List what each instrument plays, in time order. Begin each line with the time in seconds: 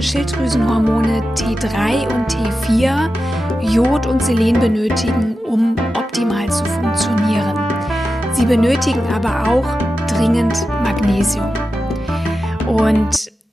Already playing: fingered electric bass D2
0.16 upright piano F3 F4, high timbale
0.33 trombone E4, high bongo, high timbale, claves
0.51 upright piano D3 D4, high bongo, high conga, high timbale
0.59 trombone F4
0.69 upright piano A3 A4, high bongo, high conga
0.83 fingered electric bass D2, trombone D4, upright piano D4, high bongo, high timbale
0.87 upright piano D5, high conga
1.04 trombone C4, high bongo, high conga, high timbale, claves
1.22 upright piano A3 A4, trombone C4, high bongo, high conga
1.39 fingered electric bass G1, upright piano F3 F4, trombone A3, high bongo, low bongo, high conga, high timbale
1.52 trombone A#3
1.57 trombone A3, high conga, high timbale, claves
1.74 upright piano D3 D4, high bongo, high conga
1.92 upright piano G3 G4, high bongo, high conga, high timbale
2.10 high bongo, high conga, high timbale, claves
2.27 fingered electric bass C2, upright piano E3 E4, high bongo
2.44 upright piano A#3 A#4, high bongo, high conga, high timbale
2.62 upright piano E4 E5, high bongo, high conga, high timbale, claves
2.79 fingered electric bass F2, high bongo, low bongo, high conga
2.98 upright piano A3 A4, high timbale
3.15 trombone C4, high bongo, high conga, high timbale, claves
3.32 upright piano E3 E4, high bongo, high conga, high timbale
3.40 trombone D4
3.50 upright piano C4 C5, high bongo, high conga
3.63 fingered electric bass C2, trombone E4, high bongo
3.67 upright piano E4 E5, high conga, high timbale
3.85 trombone C4, high bongo, high conga, high timbale, claves
4.02 upright piano C4 C5, high bongo, high conga
4.20 fingered electric bass F2, upright piano A3 A4, trombone C4, high bongo, low bongo, high conga, high timbale, low timbale
4.37 trombone A3, high conga, high timbale, claves
4.55 fingered electric bass F2, upright piano C4 E4 F4, trombone C4, high bongo, high conga, high timbale, claves
4.90 fingered electric bass F2, upright piano C4 E4 F4, trombone C4, high bongo, high conga, high timbale, claves
5.07 fingered electric bass F2, upright piano C4 E4 F4, trombone C4, high bongo, high conga, high timbale, claves
5.77 fingered electric bass F2, upright piano C4 E4 F4, trombone C4, high bongo, high conga, high timbale, claves
5.95 trombone C4, high bongo, high conga, high timbale, claves
6.13 upright piano F3 F4 F5, trombone A#3, high bongo, high conga, high timbale
6.30 high bongo, high conga
6.47 fingered electric bass F2, upright piano D4 D5 D6, trombone D4, high bongo, high conga, high timbale
6.65 trombone E4, high bongo, high conga, low conga, high timbale, claves
6.83 upright piano G3 G4 G5, trombone D4, high bongo, high conga
7.00 fingered electric bass G2, high bongo, low bongo, high conga, high timbale, low timbale
7.18 upright piano D4 D5 D6, trombone D4, high conga, high timbale, claves
7.35 upright piano D3 D4 D5, high bongo, high conga
7.53 trombone D4, high bongo, high conga
7.70 upright piano F3 F4 F5, high bongo, high conga, high timbale, claves
7.87 fingered electric bass C2, trombone E4, high bongo
8.05 upright piano A#3 A#4 A#5, high bongo, high conga, high timbale
8.22 fingered electric bass E2, upright piano G3 G4 G5, trombone C4, high bongo, high conga, high timbale, claves
8.39 fingered electric bass F2, trombone A#3, high bongo, low bongo, high conga, high timbale, low timbale
8.57 upright piano E4 E5 E6, high conga
8.75 trombone C4, high bongo, high conga, high timbale, claves
8.92 trombone A#3, upright piano C4 A4 A5, high bongo, high conga, high timbale
9.10 high bongo, high conga
9.27 fingered electric bass C2, trombone D4, upright piano E4 E5 E6, high bongo, high conga, high timbale
9.45 trombone E4, high bongo, high conga, low conga, high timbale, claves
9.63 upright piano C4 C5 C6, trombone D4, high bongo, high conga
9.80 fingered electric bass E2, high bongo, low bongo, high conga, high timbale, low timbale
9.97 trombone D4, upright piano E4 E5 E6, high timbale, claves
10.15 upright piano E3 E4 E5, high bongo, high conga
10.33 trombone E4, high bongo, high conga
10.50 upright piano G#3 G#4 G#5, high bongo, high conga, high timbale, claves
10.62 high bongo
10.68 fingered electric bass B1, trombone D4
10.73 high bongo
10.85 upright piano B3 B4 B5, high bongo, high conga, high timbale
10.97 low bongo
11.02 fingered electric bass B1, upright piano G#3 G#4 G#5, trombone B3, high conga, high timbale, claves
11.08 low bongo
11.20 fingered electric bass A1, trombone D4, low bongo, high conga, high timbale
11.38 upright piano E4 E5 E6
11.43 low bongo
11.55 trombone D4, high bongo, high conga, high timbale, claves
11.73 upright piano G3 G4 G5, trombone C4, high bongo, high conga, high timbale
11.90 high bongo, high conga
12.07 fingered electric bass E2, trombone D4, upright piano E4 E5 E6, high bongo, high conga, high timbale
12.25 trombone E4, high bongo, high conga, low conga, high timbale, claves
12.43 upright piano A3 A4 A5, high bongo, high conga
12.60 fingered electric bass D2, high bongo, low bongo, high conga, high timbale, low timbale
12.72 trombone E4
12.78 upright piano D4 D5 D6, trombone D4, high conga, high timbale, claves
12.95 upright piano D3 D4 D5, high bongo, high conga
13.13 high bongo, high conga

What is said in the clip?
Schilddrüsenhormone T3 und T4 Jod und Selen benötigen, um optimal zu funktionieren. Sie benötigen aber auch dringend Magnesium. Und